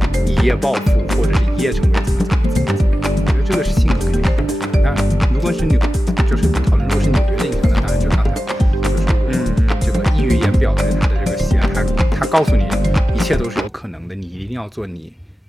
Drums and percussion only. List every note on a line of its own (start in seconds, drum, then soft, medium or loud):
0.02 clap loud
0.02 muted conga soft
0.02 high conga loud
0.14 open hi-hat loud
0.14 cabasa loud
0.27 closed hi-hat medium
0.27 high conga medium
0.27 cabasa medium
0.38 kick loud
0.38 clap loud
0.38 closed hi-hat soft
0.38 mid tom medium
0.38 low conga medium
0.38 cabasa soft
0.50 high bongo loud
0.50 muted conga soft
0.62 open hi-hat medium
0.62 low bongo loud
0.62 cabasa loud
0.75 clap loud
0.75 closed hi-hat medium
0.75 cabasa medium
0.86 kick loud
0.86 closed hi-hat soft
0.86 muted conga medium
0.86 cabasa soft
1.10 clap loud
1.10 open hi-hat medium
1.10 high conga medium
1.10 cabasa loud
1.24 closed hi-hat medium
1.24 mid tom medium
1.24 muted conga soft
1.24 cabasa medium
1.35 kick loud
1.35 clap loud
1.35 closed hi-hat soft
1.35 cabasa soft
1.58 open hi-hat medium
1.58 muted conga medium
1.58 low conga medium
1.58 cabasa loud
1.72 closed hi-hat medium
1.72 cabasa medium
1.83 kick loud
1.83 closed hi-hat soft
1.83 cabasa soft
1.96 clap loud
1.96 high bongo medium
1.96 low bongo medium
1.96 muted conga soft
2.07 kick medium
2.07 open hi-hat loud
2.07 cabasa loud
2.20 closed hi-hat medium
2.20 low bongo medium
2.20 low conga loud
2.20 cabasa medium
2.31 kick loud
2.31 clap loud
2.31 closed hi-hat soft
2.31 cabasa soft
2.44 mid tom medium
2.44 muted conga medium
2.44 high conga loud
2.55 open hi-hat medium
2.55 mid tom medium
2.55 high conga loud
2.55 cabasa loud
2.68 clap loud
2.68 closed hi-hat medium
2.68 low bongo medium
2.68 cabasa medium
2.80 kick loud
2.80 closed hi-hat soft
2.80 muted conga medium
2.80 cabasa soft
3.04 clap loud
3.04 open hi-hat medium
3.04 cabasa loud
3.17 closed hi-hat medium
3.17 mid tom medium
3.17 muted conga soft
3.17 cabasa medium
3.28 kick loud
3.28 clap loud
3.28 closed hi-hat soft
3.28 low bongo medium
3.28 cabasa soft
3.52 clap medium
3.52 open hi-hat medium
3.52 muted conga medium
3.52 low conga loud
3.52 cabasa loud
3.65 closed hi-hat medium
3.65 cabasa medium
3.76 kick loud
3.76 closed hi-hat soft
3.76 high conga loud
3.76 cabasa soft
3.89 clap loud
3.89 muted conga soft
3.89 high conga loud
4.01 open hi-hat medium
4.01 cabasa loud
4.14 closed hi-hat medium
4.14 high conga medium
4.14 cabasa medium
4.25 kick loud
4.25 clap loud
4.25 closed hi-hat soft
4.25 mid tom medium
4.25 low conga medium
4.25 cabasa soft
4.38 high bongo loud
4.38 muted conga medium
4.49 open hi-hat medium
4.49 low bongo loud
4.49 cabasa loud
4.62 clap medium
4.62 closed hi-hat medium
4.62 cabasa medium
4.74 kick loud
4.74 closed hi-hat soft
4.74 muted conga soft
4.74 cabasa soft
4.98 clap medium
4.98 open hi-hat medium
4.98 high conga medium
4.98 cabasa loud
5.10 closed hi-hat medium
5.10 mid tom medium
5.10 muted conga soft
5.10 cabasa medium
5.22 kick loud
5.22 clap loud
5.22 closed hi-hat soft
5.22 cabasa soft
5.45 open hi-hat medium
5.45 muted conga soft
5.45 high conga medium
5.45 low conga medium
5.45 cabasa loud
5.59 closed hi-hat medium
5.59 cabasa medium
5.70 kick loud
5.70 closed hi-hat soft
5.70 cabasa soft
5.83 clap loud
5.83 high bongo medium
5.83 low bongo medium
5.83 muted conga soft
5.94 kick medium
5.94 open hi-hat medium
5.94 cabasa medium
6.07 closed hi-hat medium
6.07 low bongo loud
6.07 low conga loud
6.07 cabasa medium
6.18 kick loud
6.18 clap loud
6.18 closed hi-hat soft
6.18 cabasa soft
6.31 mid tom medium
6.31 muted conga medium
6.31 high conga medium
6.43 open hi-hat medium
6.43 mid tom loud
6.43 high conga loud
6.43 cabasa loud
6.55 clap medium
6.55 closed hi-hat medium
6.55 low bongo medium
6.55 cabasa medium
6.67 kick loud
6.67 closed hi-hat soft
6.67 muted conga soft
6.67 cabasa soft
6.91 clap medium
6.91 open hi-hat medium
6.91 cabasa loud
7.03 closed hi-hat medium
7.03 mid tom medium
7.03 muted conga soft
7.03 cabasa medium
7.15 kick loud
7.15 clap loud
7.15 closed hi-hat soft
7.15 low bongo medium
7.15 cabasa soft
7.39 clap medium
7.39 open hi-hat medium
7.39 muted conga medium
7.39 low conga medium
7.39 cabasa loud
7.52 closed hi-hat medium
7.52 cabasa medium
7.64 kick loud
7.64 closed hi-hat soft
7.64 high conga loud
7.64 cabasa soft
7.76 clap medium
7.76 muted conga soft
7.76 high conga loud
7.88 open hi-hat medium
7.88 cabasa medium
8.00 closed hi-hat medium
8.00 high conga medium
8.00 cabasa medium
8.12 kick loud
8.12 clap loud
8.12 closed hi-hat soft
8.12 mid tom medium
8.12 low conga medium
8.12 cabasa soft
8.25 high bongo loud
8.25 muted conga soft
8.36 open hi-hat medium
8.36 low bongo loud
8.36 cabasa loud
8.49 clap medium
8.49 closed hi-hat medium
8.49 cabasa medium
8.60 kick loud
8.60 closed hi-hat soft
8.60 muted conga medium
8.60 cabasa soft
8.84 clap medium
8.84 open hi-hat medium
8.84 high conga medium
8.84 cabasa medium
8.97 closed hi-hat medium
8.97 mid tom medium
8.97 muted conga soft
8.97 cabasa medium
9.09 kick loud
9.09 clap loud
9.09 closed hi-hat soft
9.09 cabasa soft
9.33 open hi-hat medium
9.33 muted conga medium
9.33 low conga medium
9.33 cabasa medium
9.46 closed hi-hat medium
9.46 cabasa medium
9.57 kick loud
9.57 closed hi-hat soft
9.57 cabasa soft
9.70 clap medium
9.70 high bongo medium
9.70 low bongo medium
9.70 muted conga soft
9.81 kick medium
9.81 open hi-hat loud
9.81 cabasa medium
9.94 closed hi-hat medium
9.94 low bongo loud
9.94 low conga loud
9.94 cabasa soft
10.06 kick loud
10.06 clap loud
10.06 closed hi-hat soft
10.06 cabasa soft
10.18 mid tom medium
10.18 muted conga medium
10.18 high conga medium
10.30 open hi-hat medium
10.30 mid tom loud
10.30 high conga medium
10.30 cabasa medium
10.42 clap medium
10.42 closed hi-hat medium
10.42 low bongo medium
10.42 cabasa medium
10.54 kick loud
10.54 closed hi-hat soft
10.54 muted conga medium
10.54 cabasa soft
10.78 clap medium
10.78 open hi-hat medium
10.78 cabasa medium
10.91 closed hi-hat medium
10.91 mid tom medium
10.91 muted conga soft
10.91 cabasa soft
11.03 kick loud
11.03 clap loud
11.03 closed hi-hat soft
11.03 low bongo medium
11.03 cabasa soft
11.26 open hi-hat medium
11.26 muted conga medium
11.26 low conga loud
11.26 cabasa medium
11.39 closed hi-hat medium
11.39 cabasa medium
11.51 kick loud
11.51 closed hi-hat soft
11.51 high conga loud
11.51 cabasa soft
11.63 clap medium
11.63 muted conga soft
11.63 high conga loud
11.75 open hi-hat loud
11.75 cabasa medium
11.88 closed hi-hat medium
11.88 high conga medium
11.88 cabasa soft
11.99 kick loud
11.99 clap loud
11.99 closed hi-hat soft
11.99 mid tom medium
11.99 low conga medium
11.99 cabasa soft
12.12 high bongo loud
12.12 muted conga medium
12.23 open hi-hat medium
12.23 low bongo medium
12.23 cabasa medium
12.36 clap medium
12.36 closed hi-hat medium
12.36 cabasa medium
12.47 kick loud
12.47 closed hi-hat soft
12.47 muted conga medium
12.47 cabasa soft
12.72 clap medium
12.72 open hi-hat loud
12.72 high conga medium
12.72 cabasa medium
12.85 closed hi-hat medium
12.85 mid tom medium
12.85 muted conga soft
12.85 cabasa soft
12.96 kick loud
12.96 clap loud
12.96 closed hi-hat soft
12.96 low bongo medium
12.96 cabasa soft
13.09 kick medium
13.20 clap medium
13.20 open hi-hat medium
13.20 low bongo medium
13.20 muted conga medium
13.20 high conga medium
13.20 low conga medium
13.20 cabasa medium
13.33 closed hi-hat medium
13.33 high bongo medium
13.33 cabasa medium
13.44 closed hi-hat soft
13.44 cabasa soft
13.57 clap loud
13.57 high bongo medium
13.57 low bongo medium
13.57 muted conga soft